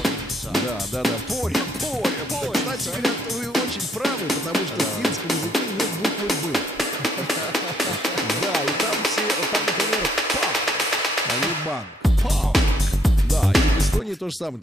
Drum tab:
HH |----o-------o-------o-----x-o---|----o-x-----o-------o-----x-o-x-|----o-------o-------o-x---x-o---|----o-x-----o-------o-------o---|
TB |x---x---x---x---x-------x---x---|x-------x---x---x---x---x---x---|x---x---x---x---x---x---x---x---|x-------x---x---x---x---x-x-x-x-|
SH |x-x-x-x-x-x-x-x-x-x-x-x-x-x-x-x-|x-x-x-x-x-x-x-x-x-x-x-x-x-x-x-x-|x-x-x-x-x-x-x-x-x-x-x-x-x-x-x-x-|x-x-x-x-x-x-x-x-x-x-x-x-x-x-x-x-|
SD |o-o-----o-------o-o-----o---o---|o-o-----o-----o-o-------o-------|o-o-o---o---o---o-o-o---o---o---|o-o-o---o---o-o-o---o---o-o-o-o-|
BD |o-------o-------o-------o-------|o-------o-------o-------o-------|o-------o-------o-------o-------|o-------o-------o-------o-------|

HH |----o-------o-------o-x-----o---|----o-x-----o-------o-----------|----o-------o-------o-x---x-o---|
TB |x---x---x---x---x---x---x---x---|x-------x---xxxx----x-----------|x---x---x---x---x---x---x---x---|
SH |x-x-x-x-x-x-x-x-x-x-x-x-x-x-x-x-|x-x-x-x-x-x-x-x-x-x-x-x---------|x-x-x-x-x-x-x-x-x-x-x-x-x-x-x-x-|
SD |o-o-o-o-o-o-o-o-o-o-o-o-o-o-o-o-|o-o-o-o-o-o-ooooo-o-o-o---------|--o-----o---------o-----o---o---|
BD |o-------o-------o-------o-------|o-------o-------o---------------|o-------o-------o-------o-------|